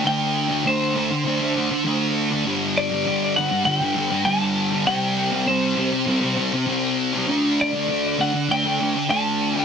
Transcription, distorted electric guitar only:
X:1
M:4/4
L:1/16
Q:1/4=99
K:Dmix
V:1 name="Distorted electric guitar" clef=bass
[D,A,D]3 [A,D] [D,A,D]2 [D,A,D]2 [D,A,D] [A,D] [D,A,D]2 [D,A,D]3 [A,D] | [G,,D,G,]3 [D,G,] [G,,D,G,]2 [G,,D,G,]2 [G,,D,G,] [D,G,] [G,,D,G,]2 [G,,D,G,]3 [D,G,] | [C,G,C]3 [G,C] [C,G,C]2 [C,G,C]2 [C,G,C] [G,C] [C,G,C]2 [C,G,C]3 [G,C] | [D,A,D]3 [A,D] [D,A,D]2 [D,A,D]2 [D,A,D] [A,D] [D,A,D]2 [D,A,D]3 [A,D] |]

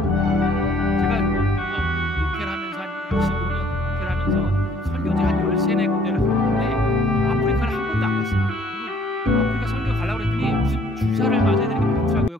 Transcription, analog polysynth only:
X:1
M:4/4
L:1/16
Q:"Swing 16ths" 1/4=78
K:Edor
V:1 name="Analog polysynth"
[E,G,Df]6 [E,G,DF] z8 z | [E,G,DA]2 z4 [E,G,DF]2 z2 [E,G,DF]6 | [C,A,B,G]6 [C,A,B,G] z8 z | [C,A,B,B]2 z4 [C,A,B,G]2 z2 [C,A,B,G]6 |]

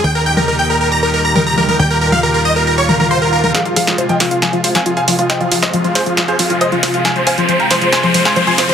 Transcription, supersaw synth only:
X:1
M:4/4
L:1/16
Q:1/4=137
K:Fm
V:1 name="Supersaw synth"
g B g B B g B B b B B b B b B B | g B B f B B e B B d B B c B B B | [Af] F [Af] F F [eg] F F [fa] F F [fa] F [fa] F F | [eg] F F [ce] F F [Ac] F F [Ac] F F [ce] F F F |
[fa] c [fa] c c [gb] c c [ac'] c c [ac'] c [ac'] c c |]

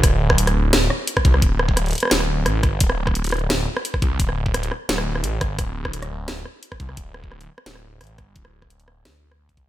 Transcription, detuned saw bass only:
X:1
M:4/4
L:1/8
Q:1/4=173
K:Cmix
V:1 name="Detuned saw bass" clef=bass
D,,,3 D,,,2 z2 C,, | D,,,3 z D,,,2 A,,, G,,, | D,,,3 D,,,2 z2 C,, | D,,,3 z D,,,2 A,,, G,,, |
D,,,3 D,,,2 z2 C,, | D,,,3 z D,,,2 A,,, G,,, | D,,,3 D,,, D,,3 C,, |]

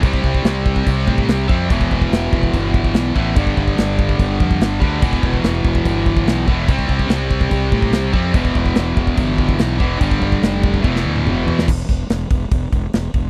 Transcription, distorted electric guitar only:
X:1
M:4/4
L:1/8
Q:1/4=144
K:Ephr
V:1 name="Distorted electric guitar" clef=bass
[C,G,C]6- [C,G,C] [C,G,C] | [E,,B,,E,]6- [E,,B,,E,] [E,,B,,E,] | [G,,D,G,]6- [G,,D,G,] [G,,D,G,] | [E,,B,,E,]6- [E,,B,,E,] [E,,B,,E,] |
[C,G,C]6- [C,G,C] [C,G,C] | [E,,B,,E,]6- [E,,B,,E,] [E,,B,,E,] | [G,,D,G,]4 [E,,B,,E,]4 | z8 |]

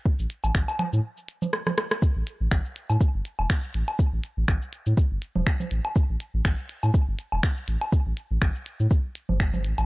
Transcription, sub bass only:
X:1
M:4/4
L:1/16
Q:"Swing 16ths" 1/4=122
K:C
V:1 name="Sub bass" clef=bass
z A,,, z A,,, A,,, z2 A,, z8 | z A,,, z A,,, A,,, z2 A,, z G,,, z E,,, z2 A,,, z | z A,,, z A,,, A,,, z2 A,, z G,,, z E,,, z2 A,,, z | z A,,, z A,,, A,,, z2 A,, z G,,, z E,,, z2 A,,, z |
z A,,, z A,,, A,,, z2 A,, z3 G,,,3 A,,, A,,, |]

